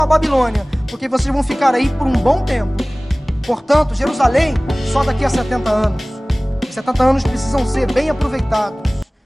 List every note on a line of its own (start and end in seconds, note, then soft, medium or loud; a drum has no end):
0.00 0.69 G1 loud
0.00 0.45 E3 medium
0.00 0.45 G3 medium
0.00 0.46 B3 medium
0.00 0.47 D4 medium
0.00 0.47 F#4 medium
0.23 cross-stick medium
0.23 snare loud
0.23 closed hi-hat medium
0.55 kick medium
0.55 closed hi-hat medium
0.73 0.84 A1 medium
0.73 kick medium
0.88 closed hi-hat medium
1.19 1.45 G1 medium
1.19 kick medium
1.19 closed hi-hat medium
1.49 1.94 E3 medium
1.49 1.95 G3 medium
1.49 1.95 B3 medium
1.49 1.96 D4 medium
1.49 cross-stick medium
1.49 snare loud
1.49 closed hi-hat medium
1.54 1.97 E4 loud
1.83 2.09 F#1 medium
1.83 closed hi-hat medium
2.11 3.00 E3 medium
2.11 3.00 G3 medium
2.11 3.01 B3 medium
2.11 3.01 D4 medium
2.11 kick loud
2.15 3.24 G1 loud
2.15 3.02 F#4 medium
2.15 closed hi-hat medium
2.47 closed hi-hat medium
2.78 cross-stick medium
2.78 snare loud
2.78 closed hi-hat medium
3.10 kick medium
3.10 closed hi-hat medium
3.28 3.40 A1 medium
3.28 kick medium
3.43 closed hi-hat medium
3.74 4.00 G1 medium
3.74 kick medium
3.74 closed hi-hat medium
4.04 4.49 E3 medium
4.04 4.50 G3 medium
4.04 4.50 B3 medium
4.04 4.51 D4 medium
4.04 cross-stick medium
4.04 snare loud
4.04 closed hi-hat medium
4.08 4.51 F#4 medium
4.24 kick medium
4.38 4.64 F1 medium
4.38 kick medium
4.38 closed hi-hat medium
4.56 kick medium
4.67 5.80 F#1 loud
4.67 5.13 C#3 medium
4.67 5.13 F#3 medium
4.67 5.14 A3 medium
4.67 5.17 A3 medium
4.67 5.14 C#4 medium
4.67 5.16 A4 loud
4.67 kick loud
4.67 crash loud
4.71 5.15 F#4 medium
5.02 closed hi-hat medium
5.19 5.33 G3 medium
5.19 5.32 G4 medium
5.31 6.20 C#3 medium
5.31 6.20 F#3 medium
5.31 5.63 F#3 medium
5.31 6.21 A3 medium
5.31 6.21 C#4 medium
5.31 5.62 F#4 medium
5.31 cross-stick medium
5.31 snare loud
5.31 closed hi-hat medium
5.36 6.22 F#4 medium
5.66 6.58 A3 medium
5.66 6.57 A4 medium
5.66 closed hi-hat medium
5.84 5.95 A1 medium
5.84 kick loud
5.99 closed hi-hat medium
6.30 6.55 F#1 medium
6.30 kick medium
6.30 closed hi-hat medium
6.62 cross-stick loud
6.62 snare loud
6.62 closed hi-hat medium
6.94 7.19 F1 loud
6.94 closed hi-hat medium
7.24 8.35 F#1 loud
7.24 7.69 C#3 medium
7.24 7.69 F#3 medium
7.24 7.70 A3 medium
7.24 7.72 A3 medium
7.24 7.70 C#4 medium
7.24 7.72 A4 loud
7.24 kick loud
7.24 closed hi-hat medium
7.28 7.71 F#4 medium
7.58 closed hi-hat medium
7.74 7.88 G3 medium
7.74 7.87 G4 medium
7.88 8.76 C#3 medium
7.88 8.18 F#3 medium
7.88 8.77 F#3 medium
7.88 8.77 A3 medium
7.88 8.78 C#4 medium
7.88 8.17 F#4 medium
7.88 cross-stick medium
7.88 snare loud
7.88 closed hi-hat medium
7.93 8.78 A4 medium
8.21 9.03 A3 medium
8.21 9.03 A4 medium
8.21 kick medium
8.21 closed hi-hat medium
8.39 8.50 A1 medium
8.39 kick loud
8.54 closed hi-hat medium
8.85 9.03 F#1 loud
8.85 kick medium
8.85 closed hi-hat medium